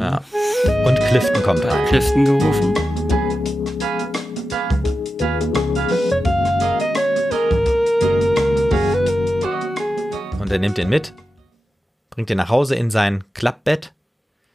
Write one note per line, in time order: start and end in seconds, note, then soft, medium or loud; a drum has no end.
0.34 0.55 G#4 medium
0.54 0.70 B4 medium
0.64 1.11 G#1 medium
0.64 1.80 F#3 medium
0.64 1.80 G#3 medium
0.64 1.81 B3 medium
0.64 1.81 D#4 medium
0.64 1.82 G#4 medium
0.64 kick loud
0.64 closed hi-hat medium
0.68 1.22 D#5 loud
0.86 cross-stick soft
0.86 closed hi-hat soft
1.01 1.21 F#4 medium
1.01 1.22 B4 medium
1.01 1.22 D#5 medium
1.01 closed hi-hat medium
1.01 muted conga soft
1.21 1.39 C#5 medium
1.21 closed hi-hat soft
1.21 high conga medium
1.35 1.76 B4 medium
1.35 cross-stick loud
1.35 closed hi-hat medium
1.56 muted clean electric guitar stroke soft
1.56 closed hi-hat soft
1.56 high conga medium
1.70 1.91 F#4 medium
1.70 1.90 B4 medium
1.70 1.90 D#5 medium
1.70 muted fingered electric bass stroke soft
1.70 closed hi-hat soft
1.70 muted conga soft
1.74 3.12 G#4 medium
1.91 2.03 A#1 medium
1.91 muted clean electric guitar stroke soft
1.91 kick medium
1.91 closed hi-hat soft
1.91 low conga medium
2.06 muted clean electric guitar stroke soft
2.06 kick medium
2.06 closed hi-hat medium
2.06 muted conga soft
2.26 closed hi-hat medium
2.39 2.69 G#1 medium
2.39 3.10 F#3 medium
2.39 3.09 G#3 medium
2.39 3.10 B3 soft
2.39 3.11 D#4 medium
2.39 2.57 F#4 medium
2.39 3.12 G#4 medium
2.39 2.57 B4 medium
2.39 2.57 D#5 medium
2.39 closed hi-hat medium
2.39 high conga medium
2.60 muted clean electric guitar stroke soft
2.60 closed hi-hat soft
2.60 high conga medium
2.75 3.11 D#2 medium
2.75 cross-stick loud
2.75 closed hi-hat medium
2.75 muted conga soft
2.96 muted clean electric guitar stroke soft
2.96 closed hi-hat soft
2.96 high conga medium
3.09 3.83 C#2 medium
3.09 4.25 F3 medium
3.09 4.26 G#3 medium
3.09 4.26 B3 medium
3.09 4.26 C#4 medium
3.09 3.31 G#4 medium
3.09 4.27 G#4 loud
3.09 3.31 B4 medium
3.09 3.31 G#5 medium
3.09 kick medium
3.09 closed hi-hat medium
3.09 high conga medium
3.09 low conga medium
3.30 muted clean electric guitar stroke soft
3.30 closed hi-hat soft
3.46 closed hi-hat medium
3.66 cross-stick soft
3.66 closed hi-hat soft
3.80 4.01 G#4 medium
3.80 4.02 B4 medium
3.80 4.02 F5 medium
3.80 closed hi-hat medium
3.80 muted conga soft
3.99 closed hi-hat soft
3.99 high conga medium
4.14 cross-stick medium
4.14 closed hi-hat medium
4.36 muted clean electric guitar stroke soft
4.36 closed hi-hat soft
4.36 high conga medium
4.50 4.72 G#4 medium
4.50 4.71 B4 medium
4.50 4.70 F5 medium
4.50 muted fingered electric bass stroke soft
4.50 closed hi-hat medium
4.70 4.83 C#2 medium
4.70 muted clean electric guitar stroke soft
4.70 kick medium
4.70 closed hi-hat soft
4.70 low conga medium
4.84 5.18 D#4 soft
4.84 5.18 G#4 medium
4.84 muted clean electric guitar stroke soft
4.84 kick medium
4.84 closed hi-hat medium
4.84 muted conga soft
5.06 closed hi-hat soft
5.19 5.49 D#2 medium
5.19 5.40 F4 soft
5.19 5.37 G#4 medium
5.19 5.40 B4 medium
5.19 5.37 B4 medium
5.19 5.38 F5 medium
5.19 closed hi-hat medium
5.19 high conga medium
5.41 5.74 D#4 soft
5.41 5.55 G#4 medium
5.41 muted clean electric guitar stroke soft
5.41 closed hi-hat soft
5.41 high conga medium
5.53 5.83 C#2 medium
5.53 6.13 F3 medium
5.53 6.14 G#3 medium
5.53 6.14 B3 medium
5.53 6.14 C#4 medium
5.53 6.15 G#4 medium
5.53 muted clean electric guitar stroke soft
5.53 cross-stick loud
5.53 closed hi-hat medium
5.53 muted conga soft
5.75 5.90 G#4 soft
5.75 5.90 B4 medium
5.75 5.91 F5 medium
5.75 closed hi-hat medium
5.75 high conga medium
5.89 6.10 B4 medium
5.89 open hi-hat medium
5.89 muted conga soft
5.89 high conga medium
5.89 low conga medium
6.10 6.23 F1 medium
6.10 6.18 C#5 medium
6.10 muted clean electric guitar stroke soft
6.10 closed hi-hat soft
6.24 6.70 F#1 medium
6.24 7.40 D#3 medium
6.24 7.41 G#3 medium
6.24 7.41 A#3 medium
6.24 7.42 C#4 medium
6.24 7.42 F#4 medium
6.24 6.77 F5 medium
6.24 kick loud
6.24 closed hi-hat medium
6.45 cross-stick soft
6.45 closed hi-hat soft
6.60 6.82 G#4 medium
6.60 6.82 A#4 medium
6.60 6.82 D#5 medium
6.60 closed hi-hat medium
6.60 muted conga soft
6.80 6.95 D#5 medium
6.80 closed hi-hat soft
6.80 high conga medium
6.95 7.33 C#5 medium
6.95 cross-stick medium
6.95 closed hi-hat medium
6.95 muted conga soft
7.16 muted clean electric guitar stroke soft
7.16 closed hi-hat soft
7.16 high conga medium
7.31 7.52 G#4 medium
7.31 8.74 A#4 medium
7.31 7.51 A#4 medium
7.31 7.51 D#5 medium
7.31 muted fingered electric bass stroke soft
7.31 closed hi-hat soft
7.31 muted conga soft
7.51 7.63 G#1 medium
7.51 muted clean electric guitar stroke soft
7.51 kick medium
7.51 closed hi-hat soft
7.51 low conga medium
7.66 muted clean electric guitar stroke soft
7.66 kick medium
7.66 closed hi-hat medium
7.66 muted conga soft
7.86 closed hi-hat soft
8.01 8.30 F#1 medium
8.01 8.69 D#3 medium
8.01 8.72 G#3 medium
8.01 8.71 A#3 medium
8.01 8.72 C#4 medium
8.01 8.73 F#4 medium
8.01 8.17 G#4 medium
8.01 8.18 A#4 medium
8.01 8.18 D#5 medium
8.01 closed hi-hat medium
8.01 muted conga soft
8.01 high conga medium
8.21 muted clean electric guitar stroke soft
8.21 closed hi-hat soft
8.21 high conga medium
8.36 8.65 C#2 medium
8.36 cross-stick loud
8.36 closed hi-hat medium
8.36 muted conga soft
8.56 muted clean electric guitar stroke soft
8.56 closed hi-hat soft
8.56 high conga medium
8.70 9.44 F#1 medium
8.70 9.86 D#3 medium
8.70 9.87 F#3 medium
8.70 9.87 A#3 medium
8.70 9.88 C#4 medium
8.70 8.92 F#4 medium
8.70 9.88 F#4 medium
8.70 8.96 G#4 medium
8.70 8.92 C#5 medium
8.70 8.92 F5 medium
8.70 kick loud
8.70 open hi-hat medium
8.70 high conga medium
8.70 low conga medium
8.92 9.10 B4 medium
8.92 muted clean electric guitar stroke soft
8.92 closed hi-hat soft
9.06 9.46 A#4 medium
9.06 closed hi-hat medium
9.06 muted conga soft
9.27 closed hi-hat soft
9.41 9.64 F#4 medium
9.41 9.78 F#4 medium
9.41 9.65 C#5 medium
9.41 9.65 D#5 medium
9.41 closed hi-hat medium
9.61 closed hi-hat soft
9.61 high conga medium
9.76 10.19 G#4 medium
9.76 cross-stick loud
9.76 closed hi-hat medium
9.97 muted clean electric guitar stroke soft
9.97 closed hi-hat soft
9.97 high conga medium
10.11 10.33 F#4 medium
10.11 10.32 C#5 medium
10.11 10.31 D#5 medium
10.11 muted fingered electric bass stroke soft
10.11 closed hi-hat medium
10.11 low conga medium
10.32 10.44 F#1 medium
10.32 muted clean electric guitar stroke soft
10.32 kick medium
10.32 closed hi-hat soft
10.32 low conga medium
10.47 11.50 F#4 medium
10.47 muted clean electric guitar stroke soft
10.47 kick medium
10.47 closed hi-hat medium
10.68 closed hi-hat medium
10.81 11.11 G#1 medium
10.81 11.70 D#3 medium
10.81 11.70 F#3 medium
10.81 11.70 A#3 medium
10.81 11.71 C#4 medium
10.81 10.99 F#4 soft
10.81 10.99 C#5 medium
10.81 10.99 D#5 soft
10.81 11.71 F5 medium
10.81 kick medium
10.81 closed hi-hat medium
10.81 muted conga soft
10.81 high conga medium
11.02 muted clean electric guitar stroke soft
11.02 closed hi-hat soft
11.02 high conga medium
11.17 11.46 F#1 medium
11.17 muted clean electric guitar stroke soft
11.17 cross-stick loud
11.17 closed hi-hat medium
11.37 11.51 F#4 soft
11.37 11.52 C#5 medium
11.37 11.53 D#5 medium
11.37 kick medium
11.37 closed hi-hat medium
11.37 high conga medium
11.52 muted clean electric guitar stroke soft
11.52 open hi-hat medium
11.52 muted conga soft
11.52 high conga medium
11.52 low conga medium
11.73 11.85 F1 medium
11.73 muted clean electric guitar stroke soft
11.73 closed hi-hat soft